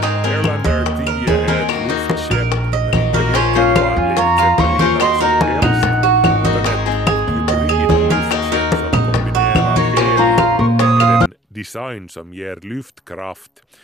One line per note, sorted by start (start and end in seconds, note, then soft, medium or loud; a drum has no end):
0.00 0.59 G#2 medium
0.00 0.22 D#3 medium
0.00 0.23 G#3 medium
0.00 0.23 C4 medium
0.00 0.23 D#4 medium
0.00 0.23 G#4 medium
0.00 high bongo medium
0.00 high conga soft
0.23 0.85 G#3 medium
0.23 0.85 C4 medium
0.23 0.85 G#4 medium
0.23 0.64 A#4 medium
0.23 high bongo soft
0.23 high conga soft
0.44 high bongo medium
0.44 high conga loud
0.44 claves medium
0.64 1.23 D#2 loud
0.64 1.05 D#5 medium
0.64 high bongo soft
0.64 high conga loud
0.86 muted steel-string acoustic guitar stroke medium
0.86 high bongo medium
0.86 high conga soft
1.06 1.27 A#4 medium
1.06 high bongo soft
1.06 high conga soft
1.06 claves medium
1.27 2.25 D#2 medium
1.27 1.47 D#3 medium
1.27 1.47 G#3 soft
1.27 1.47 C4 medium
1.27 1.48 G#4 medium
1.27 1.46 G#4 medium
1.27 high bongo soft
1.27 low bongo medium
1.27 high conga medium
1.48 1.69 G#3 medium
1.48 1.68 C4 medium
1.48 1.68 G#4 medium
1.48 1.88 A#4 medium
1.48 high conga medium
1.68 1.89 D#3 medium
1.68 1.89 A#3 medium
1.68 1.88 D#4 medium
1.68 1.87 F#4 medium
1.68 high bongo medium
1.68 high conga soft
1.68 claves medium
1.89 2.50 A#3 medium
1.89 2.51 D#4 medium
1.89 2.50 F#4 medium
1.89 2.30 D#5 medium
1.89 high bongo soft
1.89 high conga soft
2.09 high bongo medium
2.09 high conga loud
2.30 2.89 A#1 loud
2.30 2.71 A#4 medium
2.30 high bongo soft
2.30 high conga soft
2.30 claves medium
2.51 muted steel-string acoustic guitar stroke medium
2.51 high bongo medium
2.51 high conga soft
2.72 3.13 D#5 medium
2.72 high bongo soft
2.72 high conga soft
2.93 3.90 A#1 medium
2.93 3.13 D#3 soft
2.93 3.14 A#3 soft
2.93 3.13 D#4 medium
2.93 3.12 F#4 medium
2.93 high bongo soft
2.93 low bongo medium
2.93 high conga medium
2.93 claves medium
3.13 3.34 A#3 medium
3.13 3.34 D#4 medium
3.13 3.34 F#4 medium
3.13 3.34 A#4 medium
3.13 high conga medium
3.34 3.54 F3 medium
3.34 3.55 A#3 medium
3.34 3.75 C#4 medium
3.34 3.55 C#4 medium
3.34 3.54 F4 medium
3.34 3.54 C5 medium
3.34 high bongo medium
3.34 high conga soft
3.55 4.17 A#3 medium
3.55 3.94 C#4 medium
3.55 4.17 C#4 medium
3.55 4.17 F4 medium
3.55 4.16 C5 medium
3.55 3.99 F5 medium
3.55 high bongo soft
3.55 high conga soft
3.76 4.16 F4 medium
3.76 high bongo medium
3.76 high conga loud
3.76 claves medium
3.96 4.55 F2 loud
3.96 4.16 F4 medium
3.96 4.20 G#5 medium
3.96 high conga soft
4.17 4.59 F4 medium
4.17 4.37 C#5 medium
4.17 4.61 A#5 loud
4.17 muted steel-string acoustic guitar stroke medium
4.17 high bongo medium
4.17 high conga soft
4.37 4.78 F4 medium
4.37 high bongo soft
4.37 high conga soft
4.37 claves medium
4.58 5.56 D#2 medium
4.58 4.79 A#3 medium
4.58 4.79 C#4 medium
4.58 4.79 F4 medium
4.58 5.00 A#4 medium
4.58 4.79 C5 medium
4.58 5.00 C#6 loud
4.58 high bongo soft
4.58 low bongo medium
4.58 high conga loud
4.79 5.00 A#3 medium
4.79 5.01 C#4 medium
4.79 5.00 F4 medium
4.79 4.99 A#4 medium
4.79 5.00 C5 medium
4.79 high bongo soft
4.79 high conga medium
5.00 5.20 D#3 medium
5.00 5.21 A#3 medium
5.00 5.21 D#4 medium
5.00 5.19 F#4 medium
5.00 5.20 F#4 medium
5.00 5.20 D#5 medium
5.00 5.20 C6 loud
5.00 high bongo medium
5.00 high conga soft
5.00 claves medium
5.20 5.83 A#3 medium
5.20 5.83 D#4 medium
5.20 5.82 F#4 medium
5.20 5.42 F#4 medium
5.20 5.61 A#4 medium
5.20 5.43 A#5 medium
5.20 high bongo soft
5.20 high conga soft
5.41 5.62 D#4 medium
5.41 5.64 G#5 medium
5.41 high bongo medium
5.41 high conga loud
5.62 6.20 A#1 loud
5.62 6.02 D#4 medium
5.62 6.45 D#4 medium
5.62 6.45 F#5 medium
5.62 high conga soft
5.62 low conga loud
5.62 claves medium
5.83 muted steel-string acoustic guitar stroke medium
5.83 high bongo medium
5.83 high conga soft
5.83 low conga medium
6.03 6.43 F#4 medium
6.03 high bongo soft
6.03 high conga soft
6.24 7.22 G#1 medium
6.24 6.44 D#3 soft
6.24 6.45 A#3 medium
6.24 6.44 D#4 medium
6.24 6.44 F#4 medium
6.24 high bongo soft
6.24 low bongo medium
6.24 high conga loud
6.24 claves medium
6.44 6.65 A#3 medium
6.44 6.65 D#4 medium
6.44 6.65 F#4 medium
6.44 6.65 D#5 medium
6.44 high bongo soft
6.44 high conga medium
6.64 6.85 D#3 medium
6.64 6.86 G#3 medium
6.64 6.86 C4 medium
6.64 7.06 D#4 medium
6.64 6.85 G#4 medium
6.64 high bongo medium
6.64 high conga soft
6.86 7.48 G#3 medium
6.86 7.47 C4 medium
6.86 7.47 G#4 medium
6.86 high bongo soft
6.86 high conga soft
7.07 7.47 G#4 medium
7.07 high bongo medium
7.07 high conga loud
7.07 claves medium
7.27 7.86 D#2 loud
7.27 high conga soft
7.48 7.68 D#5 medium
7.48 muted steel-string acoustic guitar stroke medium
7.48 high bongo medium
7.48 high conga soft
7.69 8.09 G#4 medium
7.69 high bongo soft
7.69 high conga soft
7.69 claves medium
7.89 8.87 D#2 medium
7.89 8.10 D#3 medium
7.89 8.10 G#3 soft
7.89 8.10 C4 medium
7.89 8.10 G#4 medium
7.89 high bongo soft
7.89 low bongo medium
7.89 high conga medium
8.10 8.31 G#3 medium
8.10 8.31 C4 medium
8.10 8.31 G#4 medium
8.10 8.31 A#4 medium
8.10 high bongo soft
8.10 high conga medium
8.31 8.51 D#3 medium
8.31 8.51 A#3 medium
8.31 8.51 D#4 medium
8.31 8.51 F#4 medium
8.31 8.51 D#5 medium
8.31 high bongo medium
8.31 high conga soft
8.31 claves medium
8.51 9.14 A#3 medium
8.51 9.14 D#4 medium
8.51 9.13 F#4 medium
8.51 8.92 A#4 medium
8.51 high bongo soft
8.51 high conga soft
8.72 high bongo medium
8.72 high conga loud
8.93 9.51 A#1 loud
8.93 9.33 D#4 medium
8.93 high conga soft
8.93 low conga medium
8.93 claves medium
9.14 muted steel-string acoustic guitar stroke medium
9.14 high bongo medium
9.14 high conga soft
9.14 low conga medium
9.34 9.75 F#4 medium
9.34 high bongo soft
9.34 high conga soft
9.55 10.52 A#1 medium
9.55 9.76 D#3 medium
9.55 9.76 A#3 medium
9.55 9.75 D#4 medium
9.55 9.75 F#4 medium
9.55 high bongo soft
9.55 low bongo medium
9.55 high conga loud
9.55 claves medium
9.76 9.96 A#3 medium
9.76 9.96 D#4 medium
9.76 9.96 F#4 medium
9.76 9.96 C#5 medium
9.76 high bongo soft
9.76 high conga medium
9.97 10.17 F3 medium
9.97 10.17 A#3 medium
9.97 10.37 C#4 medium
9.97 10.17 C#4 medium
9.97 10.17 F4 medium
9.97 10.16 C5 medium
9.97 high bongo medium
9.97 high conga soft
10.17 10.80 A#3 medium
10.17 10.79 C#4 medium
10.17 10.79 F4 medium
10.17 10.57 F4 medium
10.17 10.79 C5 medium
10.17 10.56 A#5 medium
10.17 high bongo soft
10.17 high conga soft
10.38 10.78 F4 medium
10.38 high bongo medium
10.38 high conga loud
10.38 claves medium
10.59 11.17 A#2 loud
10.59 10.64 A#4 medium
10.59 10.66 C#6 medium
10.59 high conga soft
10.79 11.22 C5 medium
10.79 10.99 C#5 medium
10.79 11.23 D#6 loud
10.79 muted steel-string acoustic guitar stroke medium
10.79 high bongo medium
10.79 high conga soft
11.00 11.26 F4 medium
11.00 high bongo soft
11.00 high conga soft
11.00 claves medium
11.20 11.26 D#2 medium
11.20 11.26 A#3 soft
11.20 11.26 C#4 medium
11.20 11.26 F4 medium
11.20 11.26 C5 medium
11.20 11.26 C#5 medium
11.20 11.26 F6 loud
11.20 high bongo soft
11.20 low bongo medium
11.20 high conga medium